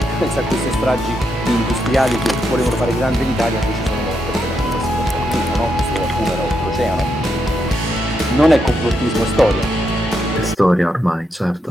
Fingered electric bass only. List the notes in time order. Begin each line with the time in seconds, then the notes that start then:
0.01 A1
0.25 A1
0.49 A1
0.74 A1
0.98 A1
1.22 A1
1.46 A1
1.70 A1
1.95 A1
2.18 A1
2.42 A1
2.66 A1
2.89 A1
3.14 F#1
3.37 A1
3.86 E1
4.09 E1
4.34 E1
4.59 E1
4.82 E1
5.07 E1
5.31 E1
5.56 E1
5.79 E1
6.02 E1
6.26 E1
6.51 E1
6.74 E1
7.00 D2
7.23 E1
7.71 A1
7.95 A1
8.20 C#2
8.68 E2
9.15 F#1
9.39 A1
9.64 A1
9.88 A1
10.13 A1
10.37 A1